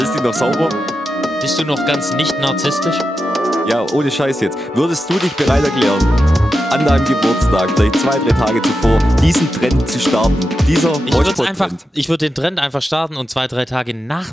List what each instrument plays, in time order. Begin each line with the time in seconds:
Already playing: ambient pad F#3 C#4 D#4 A#4
0.00 muted trumpet D#5, closed hi-hat
0.18 kick, closed hi-hat
0.35 detuned saw bass A#1, muted trumpet F5, closed hi-hat
0.53 detuned saw bass D#2, muted trumpet D#5, kick, closed hi-hat
0.70 detuned saw bass G#2, muted trumpet C#5, closed hi-hat
0.88 kick, closed hi-hat
1.06 muted trumpet D#5, closed hi-hat
1.23 detuned saw bass D#2, muted trumpet D#5, kick, closed hi-hat
1.41 closed hi-hat
1.59 kick, closed hi-hat
1.76 detuned saw bass A#1, muted trumpet F5, closed hi-hat
1.94 muted trumpet D#5, kick, closed hi-hat
2.12 closed hi-hat
2.29 muted trumpet D#5, kick, closed hi-hat
2.47 closed hi-hat
2.64 detuned saw bass B1, ambient pad B3 D4 A4, muted trumpet D5, kick, closed hi-hat
2.82 muted trumpet E5, closed hi-hat, shaker
3.00 kick, closed hi-hat
3.11 muted trumpet E5
3.18 detuned saw bass F#1, muted trumpet D5, closed hi-hat, shaker
3.35 detuned saw bass B1, kick, closed hi-hat
3.45 shaker
3.53 detuned saw bass E2, closed hi-hat, shaker
3.71 kick, closed hi-hat
3.88 closed hi-hat, shaker
5.12 snare
5.21 snare
5.39 snare
5.47 detuned saw bass D#2, ambient pad F#3 C#4 D#4 A#4, muted trumpet G#4, kick, closed hi-hat, crash
5.57 closed hi-hat
5.65 snare, closed hi-hat, shaker
5.83 muted trumpet A#4, snare, closed hi-hat
6.00 detuned saw bass A#1, closed hi-hat, shaker
6.12 muted trumpet D#5
6.18 detuned saw bass D#2, muted trumpet C#5, snare, closed hi-hat
6.27 shaker
6.35 detuned saw bass G#2, kick, closed hi-hat, shaker
6.53 muted trumpet F5, snare, closed hi-hat
6.71 closed hi-hat, shaker
6.80 snare
6.88 detuned saw bass D#2, muted trumpet D#5, closed hi-hat
6.98 closed hi-hat
7.06 snare, closed hi-hat, shaker
7.24 snare, closed hi-hat
7.41 detuned saw bass A#1, closed hi-hat, shaker
7.59 muted trumpet C#5, closed hi-hat
7.68 snare, shaker
7.77 kick, closed hi-hat, shaker
7.95 muted trumpet A#4, snare, closed hi-hat
8.04 snare
8.12 closed hi-hat, shaker
8.30 detuned saw bass B1, ambient pad B3 D4 A4, muted trumpet A4, kick, closed hi-hat
8.39 closed hi-hat
8.47 muted trumpet B4, snare, closed hi-hat, shaker
8.65 muted trumpet A4, snare, closed hi-hat
8.82 detuned saw bass F#1, muted trumpet A4, closed hi-hat, shaker
9.00 detuned saw bass B1, snare, closed hi-hat
9.10 shaker
9.18 detuned saw bass E2, kick, closed hi-hat, shaker
9.36 snare, closed hi-hat
9.53 closed hi-hat, shaker
9.62 snare
9.71 detuned saw bass B1, closed hi-hat
9.80 closed hi-hat
9.89 snare, closed hi-hat, shaker
9.98 closed hi-hat
10.06 snare, closed hi-hat
10.15 shaker
10.24 detuned saw bass F#1, closed hi-hat, shaker
10.42 closed hi-hat
10.51 snare, shaker
10.59 kick, snare, closed hi-hat, shaker
10.77 snare, closed hi-hat
10.86 snare
10.94 closed hi-hat, shaker
11.12 detuned saw bass D#2, muted trumpet A#4, kick, closed hi-hat
11.21 closed hi-hat
11.30 snare, closed hi-hat, shaker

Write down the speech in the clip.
ist die noch sauber? Bist du noch ganz nicht narzisstisch? Ja, ohne Scheiß jetzt. Würdest du dich bereit erklären, an deinem Geburtstag, vielleicht zwei, drei Tage zuvor, diesen Trend zu starten? Dieser Ich würde einfach, ich würde den Trend einfach starten und zwei, drei Tage nach